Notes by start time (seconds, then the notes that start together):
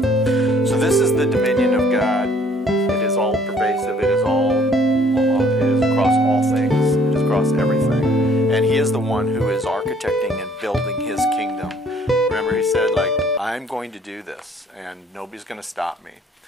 Already playing: E5
0.03 A2 C5
0.26 C4 B4
0.48 A4
0.70 C4 A4
0.91 G4
1.15 E4
1.35 G3 B4
1.57 B3 C5
1.79 D5
2.01 B3 E5
2.25 F#4
2.67 G3 E5
2.89 G4 D5
3.34 G4 E5
3.57 F#5
3.83 B4
4.03 A2 B4
4.26 C4 C5
4.50 D5
4.72 C4 E5
4.95 E4
5.17 C5
5.39 A2 B4
5.61 C4 D5
5.82 E5
6.05 C4 F#5
6.50 B4
6.71 D3 A3 C4 F#4 A4
6.92 A3 C5
7.16 D5
7.36 A3
7.59 C3 C5
7.81 B2
7.92 D5
8.03 A2 A3 C4 E4 A4
8.25 A3
8.48 C4
8.70 A3
9.17 A2
9.40 B2 B4
9.64 A4
9.85 B3 A4
10.08 B4
10.30 F#3 D5
10.74 B2 D5
10.98 D4
11.18 B3 F#5
11.63 F#3
11.86 F#4
12.07 B2 B4
12.31 A4
12.51 G3
12.75 B4
12.96 B2 D5
13.19 D5